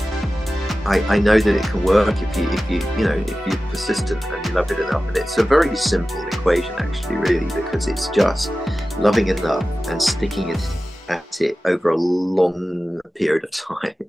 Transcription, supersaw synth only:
0.11 0.21 D4 medium
0.11 0.21 E4 medium
0.11 0.21 G4 medium
0.11 0.21 C5 medium
0.11 0.21 G5 medium
0.23 0.43 E4 medium
0.23 0.43 G4 medium
0.23 0.43 C5 medium
0.47 0.67 D4 medium
0.47 0.67 E4 medium
0.47 0.67 G4 medium
0.47 0.67 C5 medium
0.47 0.67 A5 loud
0.70 0.85 E4 medium
0.70 0.85 C5 medium
0.93 1.13 D4 medium
0.93 1.13 E4 medium
0.93 1.13 G4 medium
0.93 1.13 C5 medium
0.93 1.13 E5 loud
1.17 1.32 D4 medium
1.17 1.32 E4 medium
1.17 1.32 G4 medium
1.17 1.32 C5 medium
1.40 1.61 D4 medium
1.40 1.61 E4 medium
1.40 1.61 G4 medium
1.40 1.61 C5 medium
1.40 1.61 E5 medium
1.64 1.84 D4 medium
1.64 1.84 C5 medium
1.87 1.96 D4 medium
1.87 1.96 E4 medium
1.87 1.96 G4 medium
1.87 1.96 C5 medium
1.87 1.96 E5 medium
1.99 2.09 D4 medium
1.99 2.09 E4 medium
1.99 2.09 G4 medium
1.99 2.09 C5 medium
1.99 2.09 G5 medium
2.11 2.31 E4 medium
2.11 2.31 C5 medium
2.34 2.54 D4 medium
2.34 2.54 E4 medium
2.34 2.54 G4 medium
2.34 2.54 C5 medium
2.34 2.54 D5 medium
2.69 2.79 D4 medium
2.69 2.79 E4 medium
2.69 2.79 G4 medium
2.69 2.79 C5 medium
2.69 2.79 G5 loud
2.81 3.02 D4 medium
2.81 3.02 E4 medium
2.81 3.02 G4 medium
2.81 3.02 C5 medium
2.81 3.02 G5 medium
3.04 3.20 F#4 medium
3.04 3.20 B4 medium
3.28 3.48 F#4 medium
3.28 3.48 B4 medium
3.28 3.48 E5 medium
3.51 3.72 F#4 medium
3.51 3.72 B4 medium
3.51 3.72 A5 medium
3.75 3.84 F#4 medium
3.75 3.84 B4 medium
3.75 3.84 E5 medium
3.86 3.96 F#4 medium
3.86 3.96 B4 medium
3.86 3.96 F#5 medium
3.98 4.18 F#4 medium
3.98 4.18 B4 medium
3.98 4.18 F#5 loud
4.22 4.42 F#4 medium
4.22 4.42 B4 medium
4.22 4.42 A5 loud
4.45 4.60 B4 medium
4.69 4.88 F#4 medium
4.69 4.88 B4 medium
4.69 4.88 E5 loud
4.92 5.07 F#4 medium
4.92 5.07 E5 medium
5.15 5.36 F#4 medium
5.15 5.36 B4 medium
5.15 5.36 E5 medium
5.39 5.59 F#4 medium
5.39 5.59 B4 medium
5.62 5.71 F#4 medium
5.62 5.71 B4 medium
5.62 5.71 E5 medium
5.74 5.84 F#4 medium
5.74 5.84 B4 medium
5.74 5.84 F#5 medium
5.86 6.06 F#4 medium
5.86 6.06 B4 medium
5.86 6.06 F#5 loud
6.09 6.30 F#4 medium
6.09 6.30 B4 medium
6.09 6.30 A5 loud
6.33 6.48 F#4 medium
6.33 6.48 B4 medium
6.56 6.76 F#4 medium
6.56 6.76 B4 medium
6.56 6.76 E5 loud
6.79 6.95 D4 medium
6.79 6.95 E4 medium
6.79 6.95 F#4 medium
6.79 6.95 A4 medium
6.79 6.95 E5 medium
7.03 7.24 D4 medium
7.03 7.24 E4 medium
7.03 7.24 F#4 medium
7.03 7.24 A4 medium
7.03 7.24 E5 medium
7.26 7.47 E4 medium
7.26 7.47 F#4 medium
7.26 7.47 A4 medium
7.50 7.59 D4 medium
7.50 7.59 E4 medium
7.50 7.59 F#4 medium
7.50 7.59 A4 medium
7.50 7.59 E5 medium
7.62 7.72 D4 medium
7.62 7.72 E4 medium
7.62 7.71 F#4 medium
7.62 7.71 A4 medium
7.62 7.71 F#5 medium
7.73 7.93 D4 medium
7.73 7.93 E4 medium
7.73 7.93 F#4 medium
7.73 7.93 A4 medium
7.73 7.93 F#5 loud
7.97 8.17 D4 medium
7.97 8.17 E4 medium
7.97 8.17 F#4 medium
7.97 8.17 A4 medium
7.97 8.17 A5 loud
8.20 8.35 D4 medium
8.20 8.35 E4 medium
8.20 8.35 F#4 medium
8.20 8.35 A4 medium
8.20 8.35 A5 medium
8.44 8.63 D4 medium
8.44 8.64 E4 medium
8.44 8.63 F#4 medium
8.44 8.63 A4 medium
8.44 8.63 E5 loud
8.67 8.82 D4 medium
8.67 8.82 F#4 medium
8.67 8.82 A4 medium
8.90 9.11 D4 medium
8.90 9.11 E4 medium
8.90 9.11 F#4 medium
8.90 9.11 A4 medium
8.90 9.11 E5 medium
9.14 9.35 D4 medium
9.14 9.34 F#4 medium
9.14 9.35 A4 medium
9.14 9.34 A5 medium
9.37 9.46 D4 medium
9.37 9.46 E4 medium
9.37 9.46 F#4 medium
9.37 9.46 A4 medium
9.37 9.46 E5 medium
9.49 9.59 D4 medium
9.49 9.59 E4 medium
9.49 9.59 F#4 medium
9.49 9.59 A4 medium
9.49 9.59 F#5 medium
9.84 10.05 D4 medium
9.84 10.05 E4 medium
9.84 10.05 F#4 medium
9.84 10.05 A4 medium
9.84 10.05 A5 loud
10.08 10.23 D4 medium
10.08 10.23 A4 medium
10.08 10.23 A5 medium
10.31 10.51 D4 medium
10.31 10.51 E4 medium
10.31 10.51 F#4 medium
10.31 10.51 A4 medium
10.31 10.51 E5 loud
10.54 10.72 G4 medium
10.54 10.72 B4 medium
10.54 10.72 E5 medium

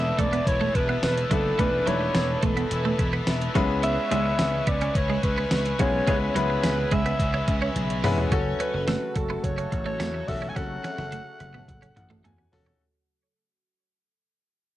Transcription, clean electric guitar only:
0.19 0.27 A3 medium
0.33 0.42 B3 medium
0.61 0.70 A3 medium
0.75 muted clean electric guitar stroke soft
0.89 0.98 B3 medium
1.31 1.39 F#3 medium
1.59 1.68 A3 medium
1.87 1.96 F#3 medium
2.01 muted clean electric guitar stroke soft
2.15 muted clean electric guitar stroke soft
2.43 2.52 A3 medium
2.57 2.66 B3 medium
2.85 2.94 A3 medium
2.99 muted clean electric guitar stroke medium
3.13 3.22 B3 medium
3.55 3.64 F#3 medium
3.84 3.92 B3 medium
4.11 4.20 G#3 medium
4.25 muted clean electric guitar stroke soft
4.39 muted clean electric guitar stroke soft
4.67 4.76 B3 medium
4.82 4.90 C#4 medium
5.10 5.18 G#3 medium
5.24 muted clean electric guitar stroke soft
5.38 5.46 B3 medium
5.80 5.88 F#3 medium
6.08 6.16 G#3 medium
6.35 6.44 F#3 medium
6.50 muted clean electric guitar stroke soft
6.64 muted clean electric guitar stroke soft
6.92 7.01 G#3 medium
7.06 7.14 B3 medium
7.34 7.43 C#4 medium
7.48 muted clean electric guitar stroke soft
7.62 7.71 C#4 medium
8.04 8.13 B3 medium
8.32 8.41 C#4 medium
8.60 8.69 C#4 medium
8.74 muted clean electric guitar stroke soft
8.88 8.97 A3 medium
9.16 muted clean electric guitar stroke soft
9.30 9.39 B3 medium
9.58 9.67 C#4 medium
9.72 muted clean electric guitar stroke soft
9.86 9.95 A3 medium
10.00 10.09 A3 medium
10.14 muted clean electric guitar stroke soft
10.42 10.51 C#4 medium
10.56 10.65 C#4 medium
10.84 10.93 C#4 medium
10.98 muted clean electric guitar stroke soft
11.12 11.21 A3 medium
11.40 muted clean electric guitar stroke soft
11.54 11.63 B3 medium
11.82 11.91 C#4 medium
11.96 muted clean electric guitar stroke soft
12.10 12.19 A3 medium
12.24 12.33 A3 medium
12.38 muted clean electric guitar stroke soft
12.66 12.75 C#4 medium

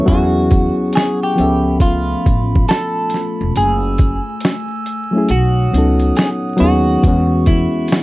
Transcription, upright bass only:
0.08 0.69 E2 loud
1.39 2.13 C#2 medium
2.26 2.63 A1 loud
3.41 3.53 E1 medium
3.56 4.17 F#1 medium
5.30 5.67 B1 loud
5.73 6.10 C#2 medium
6.61 6.97 D#2 medium
7.04 7.65 E2 loud

